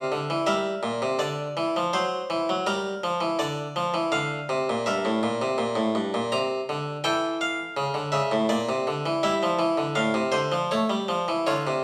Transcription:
Already playing: F4 F5
0.12 D3
0.30 E3
0.47 G3 A#4 E5
0.83 A#2
1.02 C3
1.19 D3 D5
1.57 E3
1.76 F3
1.93 F#3 C5
2.30 E3
2.49 F#3
2.67 G3 A#4
3.04 F3
3.21 E3
3.39 D3 D5
3.76 F3
3.94 E3
4.12 D3 F5
4.49 C3
4.69 A#2
4.86 G2 A#4 E5
5.05 A2
5.23 A#2
5.42 C3
5.58 A#2
5.75 A2
5.95 G2
6.14 A#2
6.32 C3 A#5
6.69 D3
7.04 E3 A4 G5
7.41 F5
7.77 C#3
7.94 D3
8.12 C#3 E5
8.31 A2
8.49 A#2 D5
8.69 C3
8.87 D3
9.06 E3
9.23 G3 E4 E5
9.43 F3
9.59 E3
9.78 D3
9.95 A2 F5
10.14 C3
10.32 D3 C5
10.52 F3
10.71 A3 C#5
10.90 G3
11.09 F3
11.28 E3
11.47 D3 F4 C#5
11.67 C3

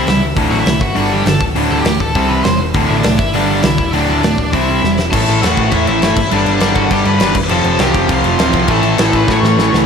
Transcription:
Already playing: E4 E5
0.07 C#2 C3 G3, snare, open hi-hat
0.36 D1 D2 A2 D3, kick, open hi-hat
0.51 A1 F#4 F#5
0.58 E4 E5
0.66 C2 D2 A2, snare, open hi-hat
0.81 G1 F#4 F#5, kick
0.95 G1 G2 D3 G3, open hi-hat
1.13 G4 G5
1.25 G1 G2 D3 A4 A5, snare, open hi-hat
1.40 D1, kick
1.55 D1 D2 A2 D3, open hi-hat
1.70 D1 A4 A5
1.77 G4 G5
1.84 D1 D2 A2, snare, open hi-hat
2.00 D1 A4 A5, kick
2.15 C2 C3 G3 C4, kick, open hi-hat
2.29 B4 B5
2.43 E1 C3 G3 C5 C6, snare, open hi-hat
2.74 D1 D2 A2 D3, kick, open hi-hat
2.89 A1 E4 E5
2.97 D4 D5
3.03 C2 D2 A2, snare, open hi-hat
3.18 G1 E4 E5, kick
3.33 G1 G2 D3 G3 D4 D5, open hi-hat
3.49 D4 D5
3.62 C2 G2 D3 E4 E5, snare, open hi-hat
3.78 D1, kick
3.93 D1 D2 A2 D3 D4 D5, open hi-hat
4.08 D1
4.23 D1 D2 A2, snare, open hi-hat
4.38 D1, kick
4.52 C2 C3 G3 C4 E4 E5, kick, open hi-hat
4.82 E1 C3 G3, snare
4.99 snare
5.11 A1 A2 E3 A3 A4 A5, kick, crash
5.28 A1, crash
5.42 E2 A2 E3 A3 F#4 F#5, snare, crash
5.57 A1, kick, crash
5.71 E2 A2 E3 A3 E4 E5, kick, crash
5.87 A1 E4 E5, crash
6.02 G1 A2 E3 A3, snare, crash
6.16 G1, kick, crash
6.31 G1 G2 D3 G3 D4 D5, crash
6.46 G1, crash
6.60 G1 G2 D3 G3, snare, crash
6.74 G1 F#4 F#5, kick, crash
6.91 G1 G2 D3 G3 G4 G5, kick, crash
7.05 G2 B4 B5, crash
7.20 G1 G2 D3 G3, snare, crash
7.34 F1, kick, crash
7.49 F1 F2 C3 F3 A4 A5, crash
7.64 F1, crash
7.79 C2 F2 C3 F3 G4 G5, snare, crash
7.94 F1, kick, crash
8.09 C2 F2 C3 F3 F4 F5, kick, crash
8.24 F1 F4 F5, crash
8.38 D1 F2 C3 F3, snare, crash
8.52 C2 F2 C3 F3, kick, crash
8.68 A1 A2 E3 A3 A4 A5, kick, crash
8.82 A1, crash
8.98 A1 A2 E3 A3, snare, crash
9.13 A1 B4 B5, kick, crash
9.28 A1 A2 E3 A3 C#5 C#6, kick, snare
9.43 A2 C#5 C#6, snare
9.57 A1 A2 E3 A3, snare
9.70 C#2 E3 A3
9.74 A2, snare

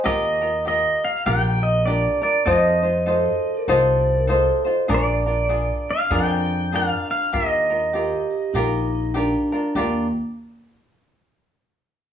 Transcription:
0.04 D#2 F4 G4 A#4 D#5
0.41 F4 A#4
0.65 F4 G4 A#4 D#5
1.05 F5
1.26 A#1 F4 G4 A#4 G5
1.63 D#5
1.86 D4 F4 G4 A#4 D5
2.21 D4 F4 A#4 D5
2.46 F2 D#4 F4 A4 C5 D#5
2.83 D#4 F4 C5
3.06 D#4 F4 A4 C5
3.57 A#4 D5
3.68 C2 D#4 F4 A4 C5
4.17 A#4
4.27 D#4 F4 A4 C5
4.65 D#4 F4 C5
4.88 A#1 D4 F4 G#4 A#4
4.94 D5
5.26 D4 F4 A#4
5.49 D4 F4 G#4 A#4
5.91 F5
6.10 F2 D4 F4 G#4 A#4
6.15 G5
6.72 D4 F4 G#4 A#4 F5
7.11 F5
7.32 D#2 F4 G4 A#4 D#5
7.70 F4 A#4
7.93 F4 G4 A#4
8.31 G4
8.53 A#1 D#4 F4 G4 A#4
9.14 D4 F4 G4 A#4
9.52 D4 F4 A#4
9.75 D#2 A#3 D4 F4 G4 A#4

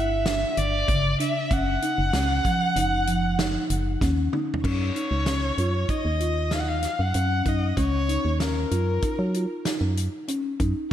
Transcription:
Already playing: G1 E4 E5
0.26 D4, snare, closed hi-hat
0.57 G1 D5, closed hi-hat
0.88 G1 C#3, kick, closed hi-hat
1.20 D4 E5, closed hi-hat
1.51 F#1 C#4 F#5, kick, closed hi-hat
1.82 D#4, closed hi-hat
1.98 F#1
2.13 C#2 C#4, snare, closed hi-hat
2.45 F3, kick, closed hi-hat
2.76 F#1 D#4, closed hi-hat
3.07 F3, closed hi-hat
3.38 D#4, snare, closed hi-hat
3.70 F#1, closed hi-hat
4.01 D#2 C#4, kick, snare, closed hi-hat
4.33 D#4, high tom
4.54 floor tom
4.64 F#2 C#4 C#5, kick, crash
4.95 D#4, closed hi-hat
5.11 C#2
5.26 C#4, snare, closed hi-hat
5.58 F#2 F4, closed hi-hat
5.89 D#4 D#5, kick, closed hi-hat
6.05 D#2
6.20 F4, closed hi-hat
6.51 D#4 F5, snare, closed hi-hat
6.59 F#5
6.68 F5
6.83 snare, closed hi-hat
6.99 F#2 F#5
7.14 F#2 C#4, closed hi-hat
7.45 F#2 D#4 D#5, kick, closed hi-hat
7.77 C#2 C#4 C#5, kick, closed hi-hat
8.09 D#4, closed hi-hat
8.25 D#2
8.40 C#4 A#4, snare, closed hi-hat
8.71 F#2 F4, closed hi-hat
9.02 D#4, kick, closed hi-hat
9.19 F#3
9.34 F4, closed hi-hat
9.65 D#4, snare, closed hi-hat
9.81 F#2
9.97 closed hi-hat
10.28 C#4, closed hi-hat
10.60 F#2 D#4, kick, closed hi-hat

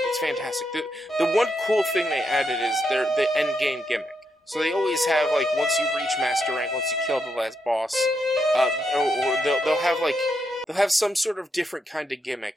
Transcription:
0.03 B4
0.27 B4
0.34 C5
0.40 B4
1.11 D#5
1.34 E5
2.11 G5
2.19 F#5
2.62 G5
2.84 D#5
4.53 B4
4.75 B4
5.16 D#5
5.57 E5
6.00 F#5
6.20 G5
6.41 E5
6.63 E5
7.94 C5
8.15 C5
8.37 D#5
8.58 E5
8.81 F#5
9.00 G5
9.22 E5
9.44 E5
9.65 C5
9.86 B4
10.08 C5
10.28 B4
10.49 B4

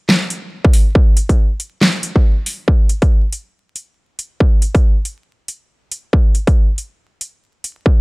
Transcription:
0.09 snare, clap
0.30 closed hi-hat
0.65 kick
0.73 open hi-hat
0.95 kick
1.17 closed hi-hat
1.29 kick, closed hi-hat
1.60 closed hi-hat
1.81 snare, clap
2.03 closed hi-hat
2.16 kick
2.46 open hi-hat
2.68 kick
2.89 closed hi-hat
3.02 kick, closed hi-hat
3.32 closed hi-hat
3.76 closed hi-hat
4.19 closed hi-hat
4.40 kick
4.62 closed hi-hat
4.75 kick, closed hi-hat
5.05 closed hi-hat
5.48 closed hi-hat
5.92 closed hi-hat
6.13 kick
6.35 closed hi-hat
6.47 kick, closed hi-hat
6.78 closed hi-hat
7.21 closed hi-hat
7.64 closed hi-hat
7.86 kick

